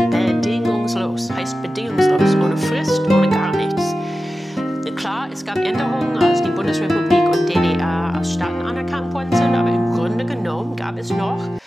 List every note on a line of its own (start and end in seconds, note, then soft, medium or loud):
0.00 1.29 A#2 medium
0.00 2.19 A#3 medium
0.12 0.27 D4 medium
0.27 0.38 D#4 medium
0.43 0.71 D4 medium
0.65 0.97 F4 medium
1.29 1.89 C3 medium
1.90 2.18 D3 medium
1.98 2.15 F#4 loud
2.19 5.71 D#3 medium
2.19 3.06 G3 medium
2.19 4.56 C4 soft
2.19 2.49 G4 medium
2.42 2.62 A4 medium
2.63 2.85 A#4 medium
2.88 3.05 B4 medium
3.07 5.71 G3 medium
3.07 3.31 C5 loud
3.31 3.64 A4 medium
3.53 3.75 G4 medium
3.77 4.68 F4 medium
4.57 5.75 C4 soft
4.57 5.55 D#4 medium
5.55 5.72 F#4 medium
5.74 6.63 C3 medium
5.74 6.62 D#3 soft
5.74 7.50 A#3 soft
5.74 6.06 G4 loud
6.01 6.33 D#4 medium
6.21 6.42 F4 loud
6.44 6.61 E4 medium
6.64 7.53 D#3 medium
6.68 6.89 D#4 medium
6.90 7.22 E4 medium
7.10 7.33 F4 loud
7.33 7.50 G4 medium
7.54 9.32 F2 medium
7.54 8.42 F3 soft
7.54 9.29 C4 soft
7.54 8.13 D#4 soft
7.54 9.03 A4 medium
8.14 9.29 D#4 soft
8.43 9.28 F3 medium
9.32 11.59 A#2 medium
9.32 11.10 F3 soft
9.32 9.92 A3 soft
9.32 11.59 C4 soft
9.32 11.10 F4 medium
9.93 11.59 A3 soft
11.10 11.59 F3 medium
11.10 11.59 G4 medium